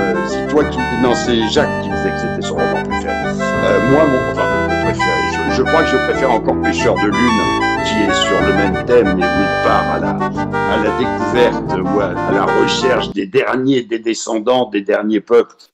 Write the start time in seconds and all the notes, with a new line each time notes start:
Already playing: G1 G2 E3 G3 C4 E5 G5
0.00 G4
0.13 A4 C5
0.27 C2 C3 E3 G3 C4 G4 D5
0.45 C5 E5
0.58 D2 D3 F#3 A3 F#5
0.62 F#4 D5
0.77 F#5 A5
0.91 A1 A2 D3 F#3 A3 F#4
1.09 D#5 G5
1.23 D2 D3 F#3 A3 F#4 D5 F#5
1.40 G5 A#5
1.55 G1 G2 D3 G3 A#3 D5 A5
1.59 G4
1.84 A5
1.88 D2 D3 G3 A#3 G4 D5 G5
2.21 G1 G2 D3 G3 A#3
2.25 G4
2.42 D5 F5
2.54 G1 G2 D3 G3 B3 D5 G5
2.59 G4
2.74 F#5 A5
2.88 D2 D3 G3 B3 G4 B5
2.92 G5
3.07 E5 G5
3.20 G1 G2 D3 G3 B3 G4 D5 F#5
3.39 C5 E5
3.53 A1 A2 E3 A3 C4 G4
3.85 E1 E2 E3 A3 C4 G4
4.17 A1 A2 E3 A3 C4 G4
4.36 B4 E5
4.50 E2 E3 G3 B3 G4
4.68 E5 G5
4.81 B1 B2 E3 G3 B3 A5
4.85 G4 E5
4.99 G5 B5
5.15 E2 E3 G3 B3 G4
5.32 F#5 A5
5.46 D2 D3 G3 B3 G4 D5 G5
5.65 D5 F#5
5.78 D2 D3 E3 A3 D4
5.82 F#4
6.11 A1 A2 E3 A3 D4 E5
6.15 F#4 A4
6.44 E2 E3 B3 D4 G4
6.63 E5 G5
6.77 B1 B2 E3 B3 D4 G4 E5 A5
6.95 G5 B5
7.09 E2 E3 B3 D4 G4 D6
7.14 B5
7.27 A5 C#6
7.42 A1 A2 E3 A3 C#4
7.46 G4
7.60 G5 B5
7.73 E1 E2 E3 A3 C#4 G4 A5
7.77 E5
8.05 A1 A2 E3 A3 C#4 G4 F#5
8.09 C#5
8.23 C#5 E5
8.37 D2 D3 A3 C4 F#4 D5 F#5
8.56 E5 G5
8.64 F#5 A5
8.69 A1 A2 D3 A3 C4 F#5
8.73 F#4 D5
8.89 B4 D5
9.02 D2 D3 A3 C4 F#4 D5 F#5
9.21 D5 G5
9.33 G1 G2 D3 G3 B3
9.37 G4
9.66 D2 D3 G3 B3
9.70 G4
9.86 A3 C4
9.99 G1 G2 D3 G3 B3 G4
10.03 B3 D4
10.20 D4 F#4
10.33 G1 G2 D3 G3 A#3 D4 G4
10.52 G4 A#4
10.65 D2 D3 G3 A#3
10.69 G4
10.86 F4 A4
10.98 G1 G2 D3 G3 A#3 G4
11.02 D4 G4
11.18 D4 F4
11.30 A1 A2 D#3 A3 C4
11.34 D#4 A4
11.51 A#3 D4
11.63 D#1 D#2 D#3 A3 C4
11.67 C4 D#4 A4
11.83 A3 C4
11.95 A1 A2 D#3 A3 C4
11.99 D4 A4
12.14 D4 F4
12.27 A#1 A#2 D3 G3 A#3 D4 G4
12.31 G4
12.47 G4 A#4
12.60 A#1 A#2 D3 G3 A#3 G4
12.80 F4 A4
12.92 A#1 A#2 D3 G3 A#3
12.96 D4 G4